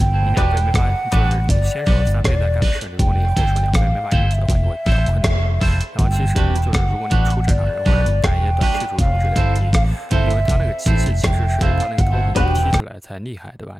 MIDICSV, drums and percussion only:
0, 0, Header, 1, 2, 480
1, 0, Start_track
1, 0, Key_signature, 1, "major"
1, 0, Tempo, 749344
1, 1916, Time_signature, 4, 2, 24, 8
1, 8200, End_track
2, 0, Start_track
2, 0, Title_t, "Drums"
2, 0, Note_on_c, 9, 36, 105
2, 0, Note_on_c, 9, 42, 92
2, 61, Note_off_c, 9, 36, 0
2, 63, Note_off_c, 9, 42, 0
2, 237, Note_on_c, 9, 36, 97
2, 240, Note_on_c, 9, 42, 82
2, 301, Note_off_c, 9, 36, 0
2, 304, Note_off_c, 9, 42, 0
2, 366, Note_on_c, 9, 42, 56
2, 430, Note_off_c, 9, 42, 0
2, 474, Note_on_c, 9, 36, 117
2, 480, Note_on_c, 9, 42, 91
2, 483, Note_on_c, 9, 37, 91
2, 538, Note_off_c, 9, 36, 0
2, 544, Note_off_c, 9, 42, 0
2, 547, Note_off_c, 9, 37, 0
2, 717, Note_on_c, 9, 42, 72
2, 721, Note_on_c, 9, 36, 97
2, 781, Note_off_c, 9, 42, 0
2, 785, Note_off_c, 9, 36, 0
2, 840, Note_on_c, 9, 42, 50
2, 904, Note_off_c, 9, 42, 0
2, 954, Note_on_c, 9, 36, 120
2, 960, Note_on_c, 9, 42, 101
2, 1018, Note_off_c, 9, 36, 0
2, 1024, Note_off_c, 9, 42, 0
2, 1195, Note_on_c, 9, 46, 52
2, 1198, Note_on_c, 9, 36, 96
2, 1259, Note_off_c, 9, 46, 0
2, 1262, Note_off_c, 9, 36, 0
2, 1326, Note_on_c, 9, 42, 50
2, 1390, Note_off_c, 9, 42, 0
2, 1438, Note_on_c, 9, 36, 93
2, 1440, Note_on_c, 9, 42, 93
2, 1443, Note_on_c, 9, 37, 107
2, 1502, Note_off_c, 9, 36, 0
2, 1504, Note_off_c, 9, 42, 0
2, 1507, Note_off_c, 9, 37, 0
2, 1679, Note_on_c, 9, 36, 98
2, 1680, Note_on_c, 9, 46, 77
2, 1743, Note_off_c, 9, 36, 0
2, 1744, Note_off_c, 9, 46, 0
2, 1802, Note_on_c, 9, 42, 59
2, 1866, Note_off_c, 9, 42, 0
2, 1917, Note_on_c, 9, 36, 117
2, 1918, Note_on_c, 9, 42, 87
2, 1981, Note_off_c, 9, 36, 0
2, 1982, Note_off_c, 9, 42, 0
2, 2156, Note_on_c, 9, 36, 96
2, 2158, Note_on_c, 9, 42, 92
2, 2220, Note_off_c, 9, 36, 0
2, 2222, Note_off_c, 9, 42, 0
2, 2282, Note_on_c, 9, 42, 54
2, 2346, Note_off_c, 9, 42, 0
2, 2393, Note_on_c, 9, 36, 111
2, 2399, Note_on_c, 9, 42, 93
2, 2402, Note_on_c, 9, 37, 96
2, 2457, Note_off_c, 9, 36, 0
2, 2463, Note_off_c, 9, 42, 0
2, 2466, Note_off_c, 9, 37, 0
2, 2636, Note_on_c, 9, 42, 67
2, 2640, Note_on_c, 9, 36, 99
2, 2700, Note_off_c, 9, 42, 0
2, 2704, Note_off_c, 9, 36, 0
2, 2759, Note_on_c, 9, 42, 47
2, 2823, Note_off_c, 9, 42, 0
2, 2873, Note_on_c, 9, 36, 111
2, 2880, Note_on_c, 9, 42, 90
2, 2937, Note_off_c, 9, 36, 0
2, 2944, Note_off_c, 9, 42, 0
2, 3114, Note_on_c, 9, 46, 53
2, 3116, Note_on_c, 9, 36, 93
2, 3178, Note_off_c, 9, 46, 0
2, 3180, Note_off_c, 9, 36, 0
2, 3244, Note_on_c, 9, 42, 47
2, 3308, Note_off_c, 9, 42, 0
2, 3356, Note_on_c, 9, 36, 94
2, 3356, Note_on_c, 9, 42, 86
2, 3359, Note_on_c, 9, 37, 114
2, 3420, Note_off_c, 9, 36, 0
2, 3420, Note_off_c, 9, 42, 0
2, 3423, Note_off_c, 9, 37, 0
2, 3596, Note_on_c, 9, 36, 97
2, 3596, Note_on_c, 9, 46, 79
2, 3660, Note_off_c, 9, 46, 0
2, 3661, Note_off_c, 9, 36, 0
2, 3719, Note_on_c, 9, 42, 67
2, 3783, Note_off_c, 9, 42, 0
2, 3835, Note_on_c, 9, 36, 106
2, 3836, Note_on_c, 9, 42, 82
2, 3899, Note_off_c, 9, 36, 0
2, 3900, Note_off_c, 9, 42, 0
2, 4074, Note_on_c, 9, 36, 96
2, 4075, Note_on_c, 9, 42, 91
2, 4139, Note_off_c, 9, 36, 0
2, 4139, Note_off_c, 9, 42, 0
2, 4199, Note_on_c, 9, 42, 55
2, 4264, Note_off_c, 9, 42, 0
2, 4312, Note_on_c, 9, 36, 103
2, 4318, Note_on_c, 9, 42, 97
2, 4321, Note_on_c, 9, 37, 96
2, 4376, Note_off_c, 9, 36, 0
2, 4382, Note_off_c, 9, 42, 0
2, 4386, Note_off_c, 9, 37, 0
2, 4555, Note_on_c, 9, 42, 68
2, 4559, Note_on_c, 9, 36, 101
2, 4619, Note_off_c, 9, 42, 0
2, 4623, Note_off_c, 9, 36, 0
2, 4678, Note_on_c, 9, 42, 48
2, 4742, Note_off_c, 9, 42, 0
2, 4792, Note_on_c, 9, 36, 110
2, 4797, Note_on_c, 9, 42, 94
2, 4856, Note_off_c, 9, 36, 0
2, 4861, Note_off_c, 9, 42, 0
2, 5033, Note_on_c, 9, 46, 50
2, 5036, Note_on_c, 9, 36, 89
2, 5097, Note_off_c, 9, 46, 0
2, 5100, Note_off_c, 9, 36, 0
2, 5165, Note_on_c, 9, 42, 53
2, 5229, Note_off_c, 9, 42, 0
2, 5276, Note_on_c, 9, 36, 107
2, 5277, Note_on_c, 9, 42, 90
2, 5279, Note_on_c, 9, 37, 119
2, 5340, Note_off_c, 9, 36, 0
2, 5341, Note_off_c, 9, 42, 0
2, 5344, Note_off_c, 9, 37, 0
2, 5517, Note_on_c, 9, 36, 97
2, 5518, Note_on_c, 9, 46, 81
2, 5581, Note_off_c, 9, 36, 0
2, 5582, Note_off_c, 9, 46, 0
2, 5639, Note_on_c, 9, 42, 62
2, 5704, Note_off_c, 9, 42, 0
2, 5756, Note_on_c, 9, 36, 110
2, 5757, Note_on_c, 9, 42, 89
2, 5820, Note_off_c, 9, 36, 0
2, 5821, Note_off_c, 9, 42, 0
2, 5995, Note_on_c, 9, 36, 91
2, 5997, Note_on_c, 9, 42, 87
2, 6059, Note_off_c, 9, 36, 0
2, 6061, Note_off_c, 9, 42, 0
2, 6121, Note_on_c, 9, 42, 57
2, 6185, Note_off_c, 9, 42, 0
2, 6233, Note_on_c, 9, 36, 107
2, 6239, Note_on_c, 9, 42, 97
2, 6243, Note_on_c, 9, 37, 96
2, 6297, Note_off_c, 9, 36, 0
2, 6303, Note_off_c, 9, 42, 0
2, 6307, Note_off_c, 9, 37, 0
2, 6475, Note_on_c, 9, 42, 69
2, 6480, Note_on_c, 9, 36, 95
2, 6539, Note_off_c, 9, 42, 0
2, 6544, Note_off_c, 9, 36, 0
2, 6601, Note_on_c, 9, 42, 48
2, 6665, Note_off_c, 9, 42, 0
2, 6714, Note_on_c, 9, 36, 105
2, 6722, Note_on_c, 9, 42, 92
2, 6778, Note_off_c, 9, 36, 0
2, 6786, Note_off_c, 9, 42, 0
2, 6958, Note_on_c, 9, 36, 95
2, 6958, Note_on_c, 9, 42, 72
2, 7022, Note_off_c, 9, 36, 0
2, 7022, Note_off_c, 9, 42, 0
2, 7085, Note_on_c, 9, 42, 50
2, 7149, Note_off_c, 9, 42, 0
2, 7197, Note_on_c, 9, 36, 99
2, 7199, Note_on_c, 9, 42, 94
2, 7201, Note_on_c, 9, 37, 113
2, 7261, Note_off_c, 9, 36, 0
2, 7263, Note_off_c, 9, 42, 0
2, 7265, Note_off_c, 9, 37, 0
2, 7437, Note_on_c, 9, 42, 78
2, 7438, Note_on_c, 9, 36, 90
2, 7502, Note_off_c, 9, 36, 0
2, 7502, Note_off_c, 9, 42, 0
2, 7560, Note_on_c, 9, 42, 57
2, 7624, Note_off_c, 9, 42, 0
2, 7677, Note_on_c, 9, 36, 115
2, 7678, Note_on_c, 9, 42, 83
2, 7741, Note_off_c, 9, 36, 0
2, 7742, Note_off_c, 9, 42, 0
2, 7916, Note_on_c, 9, 36, 88
2, 7917, Note_on_c, 9, 42, 89
2, 7980, Note_off_c, 9, 36, 0
2, 7981, Note_off_c, 9, 42, 0
2, 8042, Note_on_c, 9, 42, 53
2, 8106, Note_off_c, 9, 42, 0
2, 8153, Note_on_c, 9, 36, 112
2, 8158, Note_on_c, 9, 42, 98
2, 8162, Note_on_c, 9, 37, 93
2, 8200, Note_off_c, 9, 36, 0
2, 8200, Note_off_c, 9, 37, 0
2, 8200, Note_off_c, 9, 42, 0
2, 8200, End_track
0, 0, End_of_file